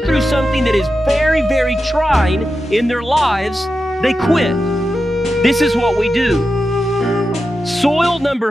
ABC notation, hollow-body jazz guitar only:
X:1
M:4/4
L:1/8
Q:"Swing" 1/4=58
K:Gphr
V:1 name="Hollow-body jazz guitar"
[G,CE]4 [D,^F,CE]4 | [F,B,D]4- [F,B,D] [F,B,D]3 |]